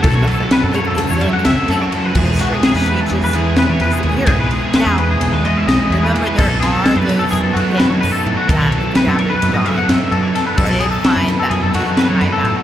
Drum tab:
CC |---------|x--------|---------|x--------|
RD |xxxxxxxxx|-xxxxxxxx|xxxxxxxxx|-xxxxxxxx|
SD |--o---oo-|--o---o--|--o---o--|-oo---o--|
BD |o--------|o--------|o--------|o--------|

CC |---------|x--------|
RD |xxxxxxxxx|-xxxxxxxx|
SD |--o---o-o|--oo--o--|
BD |o--------|o--------|